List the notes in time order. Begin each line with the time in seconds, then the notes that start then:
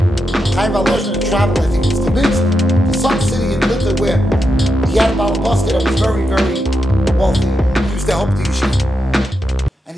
Already playing: G#3 C4 F4 C5
0.00 mid tom
0.11 C2
0.17 F1, closed hi-hat
0.28 tambourine
0.35 snare
0.45 mid tom, tambourine
0.52 closed hi-hat
0.87 snare, closed hi-hat
1.04 tambourine
1.14 F1, closed hi-hat
1.21 closed hi-hat
1.32 closed hi-hat
1.39 mid tom
1.56 F1 E4, kick, closed hi-hat
1.83 mid tom, tambourine
1.90 closed hi-hat
2.07 kick
2.24 snare, closed hi-hat
2.35 F2
2.52 closed hi-hat
2.59 closed hi-hat
2.69 closed hi-hat
2.76 mid tom
2.87 C2
2.94 F1, closed hi-hat
3.04 tambourine
3.11 snare
3.21 mid tom, tambourine
3.28 closed hi-hat
3.63 snare, closed hi-hat
3.80 G#1, mid tom, tambourine
3.90 F1, closed hi-hat
3.97 closed hi-hat
4.07 closed hi-hat
4.14 mid tom
4.32 C2 G3 C5, kick
4.42 closed hi-hat
4.59 mid tom, tambourine
4.66 closed hi-hat
4.83 kick
5.01 snare, closed hi-hat
5.11 G1
5.28 closed hi-hat
5.35 closed hi-hat
5.45 closed hi-hat
5.52 mid tom
5.63 G1
5.69 C2, closed hi-hat
5.80 tambourine
5.87 snare
5.97 mid tom, tambourine
6.04 closed hi-hat
6.38 snare, closed hi-hat
6.56 tambourine
6.66 C2, closed hi-hat
6.73 closed hi-hat
6.83 closed hi-hat
6.90 mid tom
7.07 C2, kick, closed hi-hat
7.35 mid tom, tambourine
7.42 closed hi-hat
7.59 kick
7.76 snare, closed hi-hat
7.86 G1
8.11 closed hi-hat
8.21 closed hi-hat
8.28 mid tom
8.38 G1
8.45 C2, closed hi-hat
8.56 tambourine
8.63 snare
8.73 mid tom, tambourine
8.80 closed hi-hat
9.14 snare, closed hi-hat
9.25 closed hi-hat
9.32 mid tom, tambourine
9.42 C2, closed hi-hat
9.49 closed hi-hat
9.59 closed hi-hat